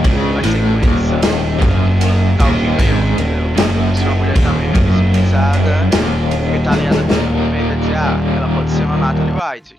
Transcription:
<<
  \new Staff \with { instrumentName = "Overdriven electric guitar" } { \clef bass \time 6/8 \key c \dorian \tempo 4. = 51 des8 a,8 ees,4 ges,4 | ees,8 aes,8 ees,8 ges,4 ees,8 | ges,4. ees,4. | <ees, bes, ees g bes ees'>2. | }
  \new Staff \with { instrumentName = "Fingered electric bass" } { \clef bass \time 6/8 \key c \dorian des,8 a,,8 ees,,4 ges,,4 | ees,,8 aes,,8 ees,,8 ges,,4 ees,,8 | ges,,4. ees,,4. | ees,,2. | }
  \new DrumStaff \with { instrumentName = "Drums" } \drummode { \time 6/8 <bd cymr>8 cymr8 <bd cymr>8 <cymr sn>8 <bd cymr>8 cymr8 | <bd cymr>8 <bd cymr>8 cymr8 <cymr sn>8 cymr8 <bd cymr>8 | <bd cymr>8 cymr8 cymr8 <cymr sn>8 cymr8 sn16 sn16 | sn4. r4. | }
>>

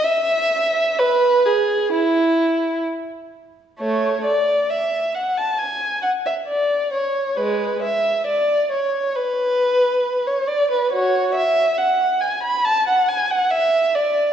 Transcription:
\new Staff \with { instrumentName = "Violin" } { \time 4/4 \key e \major \tempo 4 = 68 e''4 b'8 gis'8 e'4 r4 | \key b \dorian <a cis''>8 d''8 e''8 fis''16 a''16 gis''8 fis''16 e''16 d''8 cis''8 | <gis b'>8 e''8 d''8 cis''8 b'4~ b'16 cis''16 d''16 b'16 | <fis' cis''>8 e''8 fis''8 gis''16 b''16 a''16 fis''16 gis''16 fis''16 e''8 d''8 | }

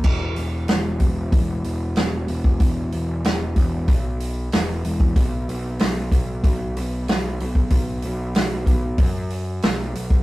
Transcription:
<<
  \new Staff \with { instrumentName = "Picked electric bass" } { \clef bass \time 4/4 \key e \dorian \tempo 4 = 94 e,,8 e,,8 e,,8 e,,8 e,,8 e,,8 e,,8 e,,8 | e,,8 e,,8 e,,8 e,,8 b,,4 e,,8 e,,8 | b,,8 b,,8 b,,8 b,,8 b,,8 b,,8 b,,8 b,,8 | b,,8 b,,8 b,,8 b,,8 fis,4 b,,8 b,,8 | }
  \new DrumStaff \with { instrumentName = "Drums" } \drummode { \time 4/4 <cymc bd>8 hho8 <hho sn>8 <hho bd>8 <hho bd>8 hho8 <hho sn>8 hho16 bd16 | <hho bd>8 hho8 <hho sn>8 <hho bd>8 <hho bd>8 hho8 <hho sn>8 hho16 bd16 | <hho bd>8 hho8 <hho sn>8 <hho bd>8 <hho bd>8 hho8 <hho sn>8 hho16 bd16 | <hho bd>8 hho8 <hho sn>8 <hho bd>8 <hho bd>8 hho8 <hho sn>8 hho16 bd16 | }
>>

